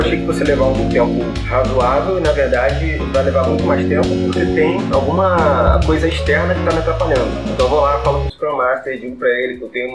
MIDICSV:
0, 0, Header, 1, 5, 480
1, 0, Start_track
1, 0, Key_signature, -5, "minor"
1, 0, Tempo, 446761
1, 14, Time_signature, 4, 2, 24, 8
1, 8913, End_track
2, 0, Start_track
2, 0, Title_t, "Tonewheel organ"
2, 0, Program_c, 0, 16
2, 54, Note_on_c, 0, 58, 59
2, 55, Note_on_c, 0, 65, 77
2, 59, Note_on_c, 0, 61, 64
2, 62, Note_on_c, 0, 53, 58
2, 788, Note_off_c, 0, 58, 0
2, 788, Note_off_c, 0, 65, 0
2, 790, Note_off_c, 0, 61, 0
2, 792, Note_off_c, 0, 53, 0
2, 841, Note_on_c, 0, 53, 81
2, 846, Note_on_c, 0, 65, 97
2, 850, Note_on_c, 0, 61, 75
2, 852, Note_on_c, 0, 58, 73
2, 1274, Note_off_c, 0, 53, 0
2, 1277, Note_off_c, 0, 65, 0
2, 1279, Note_off_c, 0, 61, 0
2, 1280, Note_off_c, 0, 58, 0
2, 3716, Note_on_c, 0, 70, 102
2, 3722, Note_on_c, 0, 58, 85
2, 3724, Note_on_c, 0, 61, 84
2, 3724, Note_on_c, 0, 65, 91
2, 3865, Note_off_c, 0, 70, 0
2, 3868, Note_off_c, 0, 58, 0
2, 3869, Note_off_c, 0, 61, 0
2, 3869, Note_off_c, 0, 65, 0
2, 3901, Note_on_c, 0, 54, 61
2, 3901, Note_on_c, 0, 66, 78
2, 3906, Note_on_c, 0, 58, 72
2, 3911, Note_on_c, 0, 61, 67
2, 4631, Note_off_c, 0, 54, 0
2, 4631, Note_off_c, 0, 66, 0
2, 4634, Note_off_c, 0, 58, 0
2, 4636, Note_off_c, 0, 61, 0
2, 4680, Note_on_c, 0, 66, 97
2, 4682, Note_on_c, 0, 54, 74
2, 4685, Note_on_c, 0, 61, 71
2, 4687, Note_on_c, 0, 58, 72
2, 5113, Note_off_c, 0, 66, 0
2, 5115, Note_off_c, 0, 54, 0
2, 5116, Note_off_c, 0, 61, 0
2, 5117, Note_off_c, 0, 58, 0
2, 5923, Note_on_c, 0, 72, 93
2, 6043, Note_on_c, 0, 69, 89
2, 6081, Note_off_c, 0, 72, 0
2, 6147, Note_off_c, 0, 69, 0
2, 6161, Note_on_c, 0, 65, 79
2, 6247, Note_off_c, 0, 65, 0
2, 6269, Note_on_c, 0, 63, 64
2, 6365, Note_off_c, 0, 63, 0
2, 6369, Note_on_c, 0, 66, 70
2, 6419, Note_off_c, 0, 66, 0
2, 6451, Note_on_c, 0, 69, 80
2, 6513, Note_on_c, 0, 72, 90
2, 6585, Note_off_c, 0, 69, 0
2, 6621, Note_off_c, 0, 72, 0
2, 6642, Note_on_c, 0, 73, 93
2, 6728, Note_off_c, 0, 73, 0
2, 6762, Note_on_c, 0, 72, 90
2, 7196, Note_off_c, 0, 72, 0
2, 7738, Note_on_c, 0, 73, 86
2, 7873, Note_off_c, 0, 73, 0
2, 7904, Note_on_c, 0, 75, 102
2, 8036, Note_off_c, 0, 75, 0
2, 8042, Note_on_c, 0, 73, 97
2, 8184, Note_off_c, 0, 73, 0
2, 8202, Note_on_c, 0, 72, 82
2, 8495, Note_off_c, 0, 72, 0
2, 8514, Note_on_c, 0, 70, 98
2, 8663, Note_off_c, 0, 70, 0
2, 8705, Note_on_c, 0, 68, 95
2, 8913, Note_off_c, 0, 68, 0
2, 8913, End_track
3, 0, Start_track
3, 0, Title_t, "Hollow-body jazz guitar"
3, 0, Program_c, 1, 26
3, 326, Note_on_c, 1, 53, 66
3, 334, Note_on_c, 1, 56, 65
3, 340, Note_on_c, 1, 61, 72
3, 477, Note_off_c, 1, 53, 0
3, 481, Note_off_c, 1, 56, 0
3, 484, Note_off_c, 1, 61, 0
3, 1293, Note_on_c, 1, 53, 64
3, 1294, Note_on_c, 1, 56, 74
3, 1303, Note_on_c, 1, 61, 74
3, 1441, Note_off_c, 1, 53, 0
3, 1442, Note_off_c, 1, 56, 0
3, 1446, Note_off_c, 1, 61, 0
3, 1943, Note_on_c, 1, 53, 50
3, 1949, Note_on_c, 1, 56, 58
3, 1956, Note_on_c, 1, 61, 66
3, 2224, Note_off_c, 1, 53, 0
3, 2227, Note_off_c, 1, 56, 0
3, 2230, Note_off_c, 1, 61, 0
3, 3219, Note_on_c, 1, 53, 67
3, 3230, Note_on_c, 1, 56, 75
3, 3231, Note_on_c, 1, 61, 81
3, 3364, Note_off_c, 1, 53, 0
3, 3370, Note_off_c, 1, 56, 0
3, 3370, Note_off_c, 1, 61, 0
3, 3865, Note_on_c, 1, 53, 52
3, 3877, Note_on_c, 1, 61, 56
3, 3879, Note_on_c, 1, 58, 54
3, 4145, Note_off_c, 1, 53, 0
3, 4151, Note_off_c, 1, 61, 0
3, 4152, Note_off_c, 1, 58, 0
3, 5139, Note_on_c, 1, 53, 67
3, 5145, Note_on_c, 1, 58, 67
3, 5150, Note_on_c, 1, 61, 79
3, 5284, Note_off_c, 1, 53, 0
3, 5287, Note_off_c, 1, 58, 0
3, 5289, Note_off_c, 1, 61, 0
3, 5764, Note_on_c, 1, 53, 67
3, 5774, Note_on_c, 1, 57, 62
3, 5775, Note_on_c, 1, 63, 68
3, 5783, Note_on_c, 1, 66, 72
3, 6054, Note_off_c, 1, 53, 0
3, 6059, Note_off_c, 1, 57, 0
3, 6060, Note_off_c, 1, 63, 0
3, 6064, Note_off_c, 1, 66, 0
3, 7041, Note_on_c, 1, 53, 76
3, 7045, Note_on_c, 1, 57, 70
3, 7053, Note_on_c, 1, 63, 79
3, 7061, Note_on_c, 1, 66, 86
3, 7194, Note_off_c, 1, 53, 0
3, 7196, Note_off_c, 1, 57, 0
3, 7201, Note_off_c, 1, 63, 0
3, 7204, Note_off_c, 1, 66, 0
3, 7687, Note_on_c, 1, 56, 57
3, 7697, Note_on_c, 1, 61, 61
3, 7700, Note_on_c, 1, 65, 62
3, 7975, Note_off_c, 1, 56, 0
3, 7980, Note_off_c, 1, 61, 0
3, 7982, Note_off_c, 1, 65, 0
3, 8913, End_track
4, 0, Start_track
4, 0, Title_t, "Tonewheel organ"
4, 0, Program_c, 2, 16
4, 14, Note_on_c, 2, 34, 93
4, 481, Note_off_c, 2, 34, 0
4, 492, Note_on_c, 2, 32, 80
4, 960, Note_off_c, 2, 32, 0
4, 972, Note_on_c, 2, 34, 86
4, 1440, Note_off_c, 2, 34, 0
4, 1459, Note_on_c, 2, 32, 81
4, 1924, Note_off_c, 2, 32, 0
4, 1935, Note_on_c, 2, 34, 81
4, 2402, Note_off_c, 2, 34, 0
4, 2417, Note_on_c, 2, 36, 82
4, 2883, Note_off_c, 2, 36, 0
4, 2894, Note_on_c, 2, 37, 83
4, 3189, Note_off_c, 2, 37, 0
4, 3209, Note_on_c, 2, 37, 38
4, 3292, Note_off_c, 2, 37, 0
4, 3378, Note_on_c, 2, 41, 93
4, 3843, Note_off_c, 2, 41, 0
4, 3856, Note_on_c, 2, 42, 86
4, 4323, Note_off_c, 2, 42, 0
4, 4337, Note_on_c, 2, 44, 79
4, 4489, Note_on_c, 2, 42, 57
4, 4493, Note_off_c, 2, 44, 0
4, 4653, Note_off_c, 2, 42, 0
4, 4655, Note_on_c, 2, 41, 67
4, 4805, Note_off_c, 2, 41, 0
4, 4816, Note_on_c, 2, 46, 86
4, 5282, Note_off_c, 2, 46, 0
4, 5299, Note_on_c, 2, 42, 85
4, 5764, Note_off_c, 2, 42, 0
4, 5778, Note_on_c, 2, 41, 85
4, 6243, Note_off_c, 2, 41, 0
4, 6253, Note_on_c, 2, 39, 82
4, 6720, Note_off_c, 2, 39, 0
4, 6728, Note_on_c, 2, 41, 93
4, 7197, Note_off_c, 2, 41, 0
4, 7208, Note_on_c, 2, 33, 92
4, 7677, Note_off_c, 2, 33, 0
4, 7688, Note_on_c, 2, 34, 92
4, 8157, Note_off_c, 2, 34, 0
4, 8164, Note_on_c, 2, 36, 91
4, 8635, Note_off_c, 2, 36, 0
4, 8646, Note_on_c, 2, 37, 88
4, 8913, Note_off_c, 2, 37, 0
4, 8913, End_track
5, 0, Start_track
5, 0, Title_t, "Drums"
5, 8, Note_on_c, 9, 51, 59
5, 15, Note_on_c, 9, 36, 28
5, 115, Note_off_c, 9, 51, 0
5, 122, Note_off_c, 9, 36, 0
5, 486, Note_on_c, 9, 44, 68
5, 486, Note_on_c, 9, 51, 76
5, 496, Note_on_c, 9, 36, 24
5, 593, Note_off_c, 9, 44, 0
5, 593, Note_off_c, 9, 51, 0
5, 603, Note_off_c, 9, 36, 0
5, 654, Note_on_c, 9, 38, 29
5, 762, Note_off_c, 9, 38, 0
5, 803, Note_on_c, 9, 51, 51
5, 811, Note_on_c, 9, 38, 47
5, 911, Note_off_c, 9, 51, 0
5, 918, Note_off_c, 9, 38, 0
5, 974, Note_on_c, 9, 51, 65
5, 977, Note_on_c, 9, 36, 21
5, 1081, Note_off_c, 9, 51, 0
5, 1084, Note_off_c, 9, 36, 0
5, 1455, Note_on_c, 9, 44, 58
5, 1455, Note_on_c, 9, 51, 68
5, 1459, Note_on_c, 9, 36, 24
5, 1563, Note_off_c, 9, 44, 0
5, 1563, Note_off_c, 9, 51, 0
5, 1567, Note_off_c, 9, 36, 0
5, 1767, Note_on_c, 9, 51, 51
5, 1772, Note_on_c, 9, 38, 45
5, 1875, Note_off_c, 9, 51, 0
5, 1879, Note_off_c, 9, 38, 0
5, 1935, Note_on_c, 9, 51, 69
5, 1939, Note_on_c, 9, 36, 24
5, 2042, Note_off_c, 9, 51, 0
5, 2047, Note_off_c, 9, 36, 0
5, 2414, Note_on_c, 9, 44, 67
5, 2414, Note_on_c, 9, 51, 79
5, 2419, Note_on_c, 9, 36, 29
5, 2521, Note_off_c, 9, 44, 0
5, 2521, Note_off_c, 9, 51, 0
5, 2527, Note_off_c, 9, 36, 0
5, 2725, Note_on_c, 9, 51, 50
5, 2832, Note_off_c, 9, 51, 0
5, 2890, Note_on_c, 9, 51, 70
5, 2898, Note_on_c, 9, 36, 28
5, 2997, Note_off_c, 9, 51, 0
5, 3005, Note_off_c, 9, 36, 0
5, 3375, Note_on_c, 9, 44, 57
5, 3375, Note_on_c, 9, 51, 68
5, 3380, Note_on_c, 9, 36, 19
5, 3482, Note_off_c, 9, 44, 0
5, 3482, Note_off_c, 9, 51, 0
5, 3488, Note_off_c, 9, 36, 0
5, 3690, Note_on_c, 9, 51, 48
5, 3798, Note_off_c, 9, 51, 0
5, 3853, Note_on_c, 9, 51, 62
5, 3860, Note_on_c, 9, 36, 24
5, 3960, Note_off_c, 9, 51, 0
5, 3967, Note_off_c, 9, 36, 0
5, 4330, Note_on_c, 9, 44, 60
5, 4330, Note_on_c, 9, 51, 88
5, 4338, Note_on_c, 9, 36, 26
5, 4437, Note_off_c, 9, 44, 0
5, 4437, Note_off_c, 9, 51, 0
5, 4446, Note_off_c, 9, 36, 0
5, 4647, Note_on_c, 9, 51, 83
5, 4755, Note_off_c, 9, 51, 0
5, 4820, Note_on_c, 9, 36, 26
5, 4927, Note_off_c, 9, 36, 0
5, 5132, Note_on_c, 9, 38, 40
5, 5240, Note_off_c, 9, 38, 0
5, 5296, Note_on_c, 9, 44, 47
5, 5296, Note_on_c, 9, 51, 64
5, 5301, Note_on_c, 9, 36, 27
5, 5404, Note_off_c, 9, 44, 0
5, 5404, Note_off_c, 9, 51, 0
5, 5408, Note_off_c, 9, 36, 0
5, 5780, Note_on_c, 9, 36, 20
5, 5781, Note_on_c, 9, 51, 57
5, 5786, Note_on_c, 9, 38, 38
5, 5888, Note_off_c, 9, 36, 0
5, 5889, Note_off_c, 9, 51, 0
5, 5893, Note_off_c, 9, 38, 0
5, 6095, Note_on_c, 9, 36, 63
5, 6202, Note_off_c, 9, 36, 0
5, 6251, Note_on_c, 9, 44, 72
5, 6251, Note_on_c, 9, 51, 82
5, 6256, Note_on_c, 9, 36, 29
5, 6358, Note_off_c, 9, 44, 0
5, 6358, Note_off_c, 9, 51, 0
5, 6364, Note_off_c, 9, 36, 0
5, 6567, Note_on_c, 9, 51, 57
5, 6675, Note_off_c, 9, 51, 0
5, 6728, Note_on_c, 9, 51, 66
5, 6732, Note_on_c, 9, 36, 27
5, 6835, Note_off_c, 9, 51, 0
5, 6839, Note_off_c, 9, 36, 0
5, 7200, Note_on_c, 9, 44, 57
5, 7200, Note_on_c, 9, 51, 74
5, 7210, Note_on_c, 9, 36, 18
5, 7307, Note_off_c, 9, 44, 0
5, 7307, Note_off_c, 9, 51, 0
5, 7317, Note_off_c, 9, 36, 0
5, 7517, Note_on_c, 9, 51, 55
5, 7624, Note_off_c, 9, 51, 0
5, 7686, Note_on_c, 9, 51, 76
5, 7690, Note_on_c, 9, 36, 20
5, 7793, Note_off_c, 9, 51, 0
5, 7798, Note_off_c, 9, 36, 0
5, 7846, Note_on_c, 9, 38, 28
5, 7954, Note_off_c, 9, 38, 0
5, 8005, Note_on_c, 9, 38, 50
5, 8112, Note_off_c, 9, 38, 0
5, 8158, Note_on_c, 9, 44, 70
5, 8158, Note_on_c, 9, 51, 91
5, 8169, Note_on_c, 9, 36, 26
5, 8265, Note_off_c, 9, 44, 0
5, 8265, Note_off_c, 9, 51, 0
5, 8276, Note_off_c, 9, 36, 0
5, 8646, Note_on_c, 9, 51, 65
5, 8651, Note_on_c, 9, 36, 21
5, 8753, Note_off_c, 9, 51, 0
5, 8759, Note_off_c, 9, 36, 0
5, 8913, End_track
0, 0, End_of_file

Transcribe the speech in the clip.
achei que fosse levar um tempo razoável e na verdade vai levar muito mais tempo porque tem alguma coisa externa que está me atrapalhando. Então eu vou lá, falo com o Scrum Master, digo para ele que eu tenho